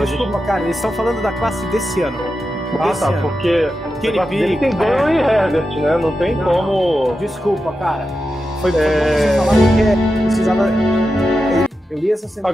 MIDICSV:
0, 0, Header, 1, 11, 480
1, 0, Start_track
1, 0, Tempo, 810811
1, 1791, Time_signature, 4, 2, 24, 8
1, 6904, End_track
2, 0, Start_track
2, 0, Title_t, "Violin section"
2, 0, Program_c, 0, 48
2, 349, Note_on_c, 0, 78, 45
2, 710, Note_off_c, 0, 78, 0
2, 1305, Note_on_c, 0, 78, 45
2, 1668, Note_off_c, 0, 78, 0
2, 2269, Note_on_c, 0, 79, 35
2, 2630, Note_off_c, 0, 79, 0
2, 3231, Note_on_c, 0, 79, 32
2, 3591, Note_off_c, 0, 79, 0
2, 4192, Note_on_c, 0, 77, 31
2, 4552, Note_off_c, 0, 77, 0
2, 5633, Note_on_c, 0, 76, 45
2, 5855, Note_off_c, 0, 76, 0
2, 5880, Note_on_c, 0, 76, 33
2, 6106, Note_off_c, 0, 76, 0
2, 6113, Note_on_c, 0, 76, 34
2, 6343, Note_off_c, 0, 76, 0
2, 6350, Note_on_c, 0, 76, 33
2, 6585, Note_off_c, 0, 76, 0
2, 6595, Note_on_c, 0, 76, 32
2, 6828, Note_off_c, 0, 76, 0
2, 6835, Note_on_c, 0, 76, 30
2, 6904, Note_off_c, 0, 76, 0
2, 6904, End_track
3, 0, Start_track
3, 0, Title_t, "Synth texture"
3, 0, Program_c, 1, 99
3, 0, Note_on_c, 1, 66, 50
3, 0, Note_on_c, 1, 74, 49
3, 0, Note_on_c, 1, 83, 47
3, 1762, Note_off_c, 1, 66, 0
3, 1763, Note_off_c, 1, 83, 0
3, 1786, Note_on_c, 1, 67, 48
3, 1789, Note_on_c, 1, 81, 48
3, 3683, Note_off_c, 1, 74, 0
3, 3709, Note_off_c, 1, 67, 0
3, 3710, Note_off_c, 1, 81, 0
3, 3713, Note_on_c, 1, 71, 43
3, 3713, Note_on_c, 1, 80, 42
3, 3717, Note_on_c, 1, 65, 44
3, 4672, Note_off_c, 1, 71, 0
3, 4672, Note_off_c, 1, 80, 0
3, 4674, Note_off_c, 1, 65, 0
3, 5631, Note_on_c, 1, 73, 58
3, 5636, Note_on_c, 1, 66, 67
3, 5636, Note_on_c, 1, 76, 57
3, 6904, Note_off_c, 1, 66, 0
3, 6904, Note_off_c, 1, 73, 0
3, 6904, Note_off_c, 1, 76, 0
3, 6904, End_track
4, 0, Start_track
4, 0, Title_t, "Violin section"
4, 0, Program_c, 2, 48
4, 348, Note_on_c, 2, 71, 39
4, 709, Note_off_c, 2, 71, 0
4, 1309, Note_on_c, 2, 71, 46
4, 1670, Note_off_c, 2, 71, 0
4, 2271, Note_on_c, 2, 69, 33
4, 2631, Note_off_c, 2, 69, 0
4, 3240, Note_on_c, 2, 69, 32
4, 3596, Note_off_c, 2, 69, 0
4, 4197, Note_on_c, 2, 68, 24
4, 4554, Note_off_c, 2, 68, 0
4, 5634, Note_on_c, 2, 69, 47
4, 5856, Note_off_c, 2, 69, 0
4, 5872, Note_on_c, 2, 69, 29
4, 6105, Note_off_c, 2, 69, 0
4, 6112, Note_on_c, 2, 69, 27
4, 6345, Note_off_c, 2, 69, 0
4, 6352, Note_on_c, 2, 69, 30
4, 6587, Note_off_c, 2, 69, 0
4, 6594, Note_on_c, 2, 69, 35
4, 6827, Note_off_c, 2, 69, 0
4, 6837, Note_on_c, 2, 69, 33
4, 6904, Note_off_c, 2, 69, 0
4, 6904, End_track
5, 0, Start_track
5, 0, Title_t, "Viola section"
5, 0, Program_c, 3, 48
5, 347, Note_on_c, 3, 62, 43
5, 709, Note_off_c, 3, 62, 0
5, 1311, Note_on_c, 3, 62, 47
5, 1671, Note_off_c, 3, 62, 0
5, 2272, Note_on_c, 3, 62, 41
5, 2632, Note_off_c, 3, 62, 0
5, 3233, Note_on_c, 3, 62, 33
5, 3592, Note_off_c, 3, 62, 0
5, 4195, Note_on_c, 3, 59, 27
5, 4553, Note_off_c, 3, 59, 0
5, 5631, Note_on_c, 3, 66, 47
5, 5854, Note_off_c, 3, 66, 0
5, 5877, Note_on_c, 3, 66, 28
5, 6107, Note_off_c, 3, 66, 0
5, 6115, Note_on_c, 3, 66, 30
5, 6348, Note_off_c, 3, 66, 0
5, 6355, Note_on_c, 3, 66, 34
5, 6588, Note_off_c, 3, 66, 0
5, 6598, Note_on_c, 3, 66, 37
5, 6827, Note_off_c, 3, 66, 0
5, 6834, Note_on_c, 3, 66, 33
5, 6904, Note_off_c, 3, 66, 0
5, 6904, End_track
6, 0, Start_track
6, 0, Title_t, "Cello section"
6, 0, Program_c, 4, 48
6, 0, Note_on_c, 4, 47, 58
6, 255, Note_off_c, 4, 47, 0
6, 835, Note_on_c, 4, 42, 52
6, 1217, Note_off_c, 4, 42, 0
6, 1795, Note_on_c, 4, 43, 48
6, 2177, Note_off_c, 4, 43, 0
6, 2753, Note_on_c, 4, 38, 39
6, 3136, Note_off_c, 4, 38, 0
6, 3712, Note_on_c, 4, 49, 37
6, 4096, Note_off_c, 4, 49, 0
6, 5395, Note_on_c, 4, 56, 36
6, 5616, Note_off_c, 4, 56, 0
6, 5631, Note_on_c, 4, 57, 62
6, 6567, Note_off_c, 4, 57, 0
6, 6592, Note_on_c, 4, 61, 56
6, 6904, Note_off_c, 4, 61, 0
6, 6904, End_track
7, 0, Start_track
7, 0, Title_t, "Double bass section"
7, 0, Program_c, 5, 48
7, 0, Note_on_c, 5, 35, 53
7, 256, Note_off_c, 5, 35, 0
7, 1791, Note_on_c, 5, 31, 51
7, 2175, Note_off_c, 5, 31, 0
7, 3711, Note_on_c, 5, 37, 40
7, 4095, Note_off_c, 5, 37, 0
7, 5634, Note_on_c, 5, 42, 53
7, 5856, Note_off_c, 5, 42, 0
7, 5876, Note_on_c, 5, 42, 33
7, 5924, Note_off_c, 5, 42, 0
7, 6113, Note_on_c, 5, 42, 31
7, 6160, Note_off_c, 5, 42, 0
7, 6352, Note_on_c, 5, 42, 36
7, 6399, Note_off_c, 5, 42, 0
7, 6592, Note_on_c, 5, 42, 38
7, 6639, Note_off_c, 5, 42, 0
7, 6835, Note_on_c, 5, 42, 32
7, 6883, Note_off_c, 5, 42, 0
7, 6904, End_track
8, 0, Start_track
8, 0, Title_t, "Synth drone"
8, 0, Program_c, 6, 95
8, 0, Note_on_c, 6, 35, 62
8, 1766, Note_off_c, 6, 35, 0
8, 1788, Note_on_c, 6, 31, 62
8, 3710, Note_off_c, 6, 31, 0
8, 3711, Note_on_c, 6, 37, 58
8, 5630, Note_on_c, 6, 30, 60
8, 5631, Note_off_c, 6, 37, 0
8, 6904, Note_off_c, 6, 30, 0
8, 6904, End_track
9, 0, Start_track
9, 0, Title_t, "Cymbal swell"
9, 0, Program_c, 7, 119
9, 3713, Note_on_c, 7, 60, 31
9, 5632, Note_off_c, 7, 60, 0
9, 6904, End_track
10, 0, Start_track
10, 0, Title_t, "Impact"
10, 0, Program_c, 8, 103
10, 5632, Note_on_c, 8, 60, 40
10, 6904, Note_off_c, 8, 60, 0
10, 6904, End_track
11, 0, Start_track
11, 0, Title_t, "Taiko and cinematic ensemble drums"
11, 5630, Note_on_c, 9, 41, 47
11, 5690, Note_off_c, 9, 41, 0
11, 6904, End_track
0, 0, End_of_file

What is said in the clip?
a desculpa, gente- cara, eles estão falando da classe desse ano. Ah, Desse tá, ano. porque Kenny tem Burrow e Herbert, né? Não tem Não, como. Desculpa, cara. Foi, foi É. bom você falar porque precisava. Eu li essa semana.